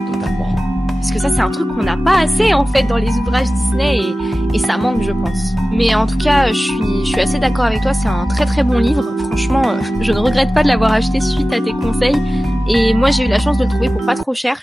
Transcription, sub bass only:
0.26 0.70 D1 loud
0.76 1.47 F#1 loud
1.70 1.75 D1 soft
1.83 2.10 D1 loud
2.14 2.41 D1 loud
2.44 2.72 G1 loud
2.76 3.20 G1 loud
3.26 3.97 B1 medium
4.20 4.25 A1 soft
4.33 4.60 A1 loud
4.95 5.22 C#1 medium
5.26 5.70 D1 loud
5.76 6.47 F#1 loud
6.70 6.75 D1 soft
6.83 7.10 D1 loud
7.14 7.41 D1 loud
7.44 7.72 G1 loud
7.76 8.20 G1 loud
8.26 8.97 B1 medium
9.19 9.24 A1 soft
9.33 9.60 A1 medium
9.95 10.22 C#1 medium
10.26 10.70 D1 loud
10.76 11.47 F#1 loud
11.70 11.75 D1 soft
11.83 12.10 D1 loud
12.14 12.41 D1 loud
12.44 12.72 G1 loud
12.76 13.20 G1 loud
13.26 13.97 B1 medium
14.20 14.23 A1 soft

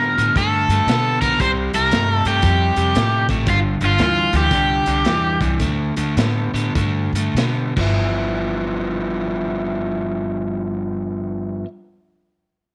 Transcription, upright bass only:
0.00 0.14 A2 medium
0.18 0.34 A2 medium
0.35 0.66 G2 medium
0.69 0.86 G2 medium
0.86 1.17 B2 medium
1.21 1.38 B1 medium
1.40 1.70 C2 medium
1.74 1.90 C2 medium
1.91 2.22 G2 loud
2.25 2.42 G2 medium
2.43 2.73 F2 loud
2.77 2.93 F2 medium
2.96 3.26 A2 medium
3.29 3.46 A1 medium
3.47 3.77 G1 loud
3.81 3.97 G1 loud
3.99 4.30 D2 medium
4.33 4.50 D2 loud
4.51 4.82 C2 medium
4.86 5.03 C2 medium
5.05 5.37 E2 medium
5.40 5.58 C2 medium
5.60 5.92 D2 loud
5.96 6.14 D2 medium
6.17 6.50 A2 medium
6.53 6.72 A2 medium
6.75 7.10 G2 medium
7.13 7.32 G2 medium
7.34 7.71 B2 medium
7.77 11.59 G1 medium

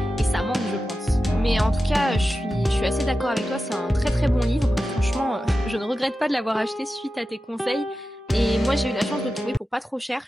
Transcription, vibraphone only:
0.00 1.02 G3 medium
0.00 1.03 D4 medium
0.00 1.03 F4 medium
0.00 1.26 G#4 medium
0.00 1.04 C5 medium
0.00 1.27 F5 medium
0.00 1.07 G5 medium
1.23 2.43 F3 medium
1.23 2.45 G#3 medium
1.23 2.44 C4 medium
1.23 2.44 G5 medium
1.27 2.45 D#5 medium
2.64 3.84 C4 medium
2.64 3.85 G4 medium
2.64 3.85 A#4 medium
2.64 3.86 D5 medium
2.68 3.86 D#5 medium
4.05 5.25 A#3 medium
4.05 5.26 F4 medium
4.05 4.77 G#4 medium
4.05 4.78 C5 medium
4.09 4.78 D5 medium
4.77 4.96 F5 medium
4.77 4.96 D6 medium
4.98 5.12 D5 medium
4.98 5.12 A#5 medium
5.11 5.31 G#5 medium
5.33 5.66 G#4 medium
5.33 5.66 F5 medium
8.29 9.49 C4 medium
8.29 9.50 G4 medium
8.29 9.50 A#4 medium
8.29 9.51 D5 medium
8.33 9.51 D#5 medium

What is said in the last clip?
et ça manque je pense. Mais en tout cas, je suis je suis assez d'accord avec toi, c'est un très très bon livre. Franchement, je ne regrette pas de l'avoir acheté suite à tes conseils. Et moi, j'ai eu la chance de le trouver pour pas trop cher.